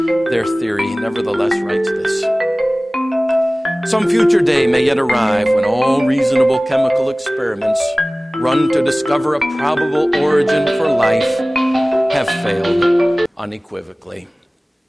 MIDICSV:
0, 0, Header, 1, 4, 480
1, 0, Start_track
1, 0, Tempo, 358852
1, 2022, Time_signature, 12, 3, 24, 8
1, 17731, End_track
2, 0, Start_track
2, 0, Title_t, "Kalimba"
2, 0, Program_c, 0, 108
2, 13782, Note_on_c, 0, 55, 86
2, 14010, Note_on_c, 0, 76, 59
2, 14258, Note_on_c, 0, 74, 63
2, 14267, Note_off_c, 0, 55, 0
2, 14507, Note_on_c, 0, 55, 75
2, 14737, Note_off_c, 0, 76, 0
2, 14753, Note_on_c, 0, 76, 60
2, 14984, Note_off_c, 0, 74, 0
2, 14989, Note_off_c, 0, 55, 0
2, 15231, Note_on_c, 0, 60, 85
2, 15471, Note_off_c, 0, 76, 0
2, 15706, Note_on_c, 0, 79, 62
2, 15710, Note_off_c, 0, 60, 0
2, 15950, Note_on_c, 0, 67, 86
2, 16421, Note_on_c, 0, 77, 65
2, 16427, Note_off_c, 0, 79, 0
2, 16429, Note_off_c, 0, 67, 0
2, 16661, Note_on_c, 0, 53, 84
2, 16904, Note_off_c, 0, 77, 0
2, 16907, Note_on_c, 0, 74, 57
2, 17144, Note_off_c, 0, 53, 0
2, 17146, Note_on_c, 0, 72, 66
2, 17376, Note_on_c, 0, 53, 77
2, 17626, Note_off_c, 0, 74, 0
2, 17731, Note_off_c, 0, 53, 0
2, 17731, Note_off_c, 0, 72, 0
2, 17731, End_track
3, 0, Start_track
3, 0, Title_t, "Marimba"
3, 0, Program_c, 1, 12
3, 0, Note_on_c, 1, 64, 73
3, 106, Note_on_c, 1, 72, 63
3, 346, Note_off_c, 1, 64, 0
3, 350, Note_on_c, 1, 67, 60
3, 579, Note_on_c, 1, 64, 61
3, 824, Note_off_c, 1, 72, 0
3, 826, Note_off_c, 1, 67, 0
3, 1059, Note_on_c, 1, 59, 73
3, 1301, Note_off_c, 1, 64, 0
3, 1302, Note_on_c, 1, 67, 55
3, 1534, Note_off_c, 1, 67, 0
3, 1540, Note_off_c, 1, 59, 0
3, 1550, Note_on_c, 1, 67, 66
3, 1792, Note_on_c, 1, 65, 53
3, 2024, Note_on_c, 1, 55, 75
3, 2026, Note_off_c, 1, 67, 0
3, 2267, Note_off_c, 1, 65, 0
3, 2267, Note_on_c, 1, 69, 58
3, 2503, Note_off_c, 1, 55, 0
3, 2503, Note_on_c, 1, 67, 57
3, 2723, Note_off_c, 1, 67, 0
3, 2739, Note_on_c, 1, 67, 76
3, 2980, Note_on_c, 1, 76, 63
3, 2984, Note_off_c, 1, 69, 0
3, 3216, Note_on_c, 1, 71, 68
3, 3220, Note_off_c, 1, 67, 0
3, 3459, Note_off_c, 1, 71, 0
3, 3460, Note_on_c, 1, 72, 60
3, 3701, Note_off_c, 1, 76, 0
3, 3934, Note_on_c, 1, 60, 70
3, 4169, Note_on_c, 1, 76, 60
3, 4181, Note_off_c, 1, 72, 0
3, 4388, Note_off_c, 1, 76, 0
3, 4404, Note_on_c, 1, 76, 70
3, 4418, Note_off_c, 1, 60, 0
3, 4885, Note_on_c, 1, 53, 72
3, 4893, Note_off_c, 1, 76, 0
3, 5126, Note_on_c, 1, 67, 59
3, 5374, Note_off_c, 1, 53, 0
3, 5381, Note_on_c, 1, 65, 62
3, 5596, Note_off_c, 1, 65, 0
3, 5612, Note_on_c, 1, 65, 78
3, 5855, Note_off_c, 1, 67, 0
3, 6097, Note_off_c, 1, 65, 0
3, 6097, Note_on_c, 1, 69, 70
3, 6317, Note_off_c, 1, 69, 0
3, 6333, Note_on_c, 1, 69, 55
3, 6815, Note_on_c, 1, 57, 74
3, 7059, Note_off_c, 1, 69, 0
3, 7061, Note_on_c, 1, 72, 59
3, 7289, Note_off_c, 1, 72, 0
3, 7299, Note_off_c, 1, 57, 0
3, 7305, Note_on_c, 1, 72, 72
3, 7535, Note_on_c, 1, 71, 57
3, 7781, Note_on_c, 1, 60, 74
3, 7785, Note_off_c, 1, 72, 0
3, 8020, Note_off_c, 1, 71, 0
3, 8022, Note_on_c, 1, 74, 57
3, 8263, Note_off_c, 1, 60, 0
3, 8270, Note_on_c, 1, 72, 64
3, 8486, Note_off_c, 1, 72, 0
3, 8502, Note_on_c, 1, 72, 79
3, 8744, Note_off_c, 1, 74, 0
3, 8744, Note_on_c, 1, 81, 60
3, 8984, Note_off_c, 1, 72, 0
3, 8988, Note_on_c, 1, 76, 73
3, 9231, Note_on_c, 1, 72, 60
3, 9466, Note_off_c, 1, 81, 0
3, 9468, Note_off_c, 1, 76, 0
3, 9716, Note_on_c, 1, 67, 71
3, 9950, Note_off_c, 1, 72, 0
3, 10186, Note_on_c, 1, 76, 67
3, 10192, Note_off_c, 1, 67, 0
3, 10434, Note_on_c, 1, 74, 55
3, 10668, Note_off_c, 1, 76, 0
3, 10674, Note_on_c, 1, 52, 67
3, 10912, Note_off_c, 1, 74, 0
3, 11152, Note_off_c, 1, 52, 0
3, 11152, Note_on_c, 1, 64, 58
3, 11381, Note_off_c, 1, 64, 0
3, 11398, Note_on_c, 1, 64, 78
3, 11638, Note_on_c, 1, 72, 60
3, 11874, Note_off_c, 1, 64, 0
3, 11879, Note_on_c, 1, 67, 69
3, 12114, Note_on_c, 1, 64, 60
3, 12355, Note_off_c, 1, 67, 0
3, 12355, Note_off_c, 1, 72, 0
3, 12593, Note_on_c, 1, 59, 76
3, 12827, Note_on_c, 1, 67, 58
3, 12833, Note_off_c, 1, 64, 0
3, 13054, Note_off_c, 1, 67, 0
3, 13070, Note_on_c, 1, 67, 66
3, 13072, Note_off_c, 1, 59, 0
3, 13311, Note_on_c, 1, 65, 51
3, 13551, Note_off_c, 1, 67, 0
3, 13554, Note_on_c, 1, 55, 78
3, 13783, Note_on_c, 1, 69, 59
3, 13791, Note_off_c, 1, 65, 0
3, 14032, Note_on_c, 1, 67, 62
3, 14033, Note_off_c, 1, 55, 0
3, 14255, Note_off_c, 1, 67, 0
3, 14271, Note_on_c, 1, 67, 74
3, 14507, Note_off_c, 1, 69, 0
3, 14511, Note_on_c, 1, 76, 67
3, 14750, Note_on_c, 1, 71, 73
3, 14751, Note_off_c, 1, 67, 0
3, 14990, Note_off_c, 1, 71, 0
3, 14992, Note_on_c, 1, 72, 62
3, 15231, Note_off_c, 1, 76, 0
3, 15460, Note_on_c, 1, 60, 79
3, 15710, Note_on_c, 1, 76, 63
3, 15711, Note_off_c, 1, 72, 0
3, 15923, Note_off_c, 1, 76, 0
3, 15939, Note_on_c, 1, 76, 67
3, 15945, Note_off_c, 1, 60, 0
3, 16186, Note_on_c, 1, 74, 59
3, 16423, Note_off_c, 1, 76, 0
3, 16425, Note_on_c, 1, 53, 74
3, 16667, Note_off_c, 1, 74, 0
3, 16676, Note_on_c, 1, 67, 62
3, 16906, Note_off_c, 1, 53, 0
3, 16917, Note_on_c, 1, 65, 61
3, 17137, Note_off_c, 1, 65, 0
3, 17153, Note_on_c, 1, 65, 77
3, 17385, Note_on_c, 1, 74, 71
3, 17391, Note_off_c, 1, 67, 0
3, 17629, Note_off_c, 1, 65, 0
3, 17630, Note_on_c, 1, 69, 74
3, 17731, Note_off_c, 1, 69, 0
3, 17731, Note_off_c, 1, 74, 0
3, 17731, End_track
4, 0, Start_track
4, 0, Title_t, "Shekere"
4, 13550, Note_on_c, 9, 82, 82
4, 13684, Note_off_c, 9, 82, 0
4, 14026, Note_on_c, 9, 82, 56
4, 14160, Note_off_c, 9, 82, 0
4, 14272, Note_on_c, 9, 82, 73
4, 14406, Note_off_c, 9, 82, 0
4, 14988, Note_on_c, 9, 82, 72
4, 15122, Note_off_c, 9, 82, 0
4, 15480, Note_on_c, 9, 82, 66
4, 15614, Note_off_c, 9, 82, 0
4, 15710, Note_on_c, 9, 82, 69
4, 15844, Note_off_c, 9, 82, 0
4, 16190, Note_on_c, 9, 82, 62
4, 16324, Note_off_c, 9, 82, 0
4, 16433, Note_on_c, 9, 82, 76
4, 16567, Note_off_c, 9, 82, 0
4, 16908, Note_on_c, 9, 82, 55
4, 17042, Note_off_c, 9, 82, 0
4, 17142, Note_on_c, 9, 82, 71
4, 17276, Note_off_c, 9, 82, 0
4, 17626, Note_on_c, 9, 82, 53
4, 17731, Note_off_c, 9, 82, 0
4, 17731, End_track
0, 0, End_of_file